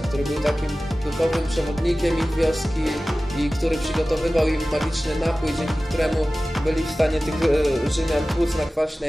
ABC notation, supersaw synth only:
X:1
M:4/4
L:1/16
Q:1/4=138
K:Gm
V:1 name="Supersaw synth"
[Bd] G G [Ac] G [GB] G G [FA]6- [FA] z | [Bd] G G [Ac] z [GB] G G [FA]6- [FA] z | [Af] F F [ce] F [Fd] F F [Ac]6- [Ac] z | [ce] F F [Fd] F [Ac] F F [FA]6- [FA] z |
[df] A A [ce] A [Fd] A A [Ac]6- [Ac] z |]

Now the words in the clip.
który był takim duchowym przewodnikiem ich wioski i który przygotowywał im magiczny napój, dzięki któremu byli w stanie tych e, Rzymian tłuc na kwaśne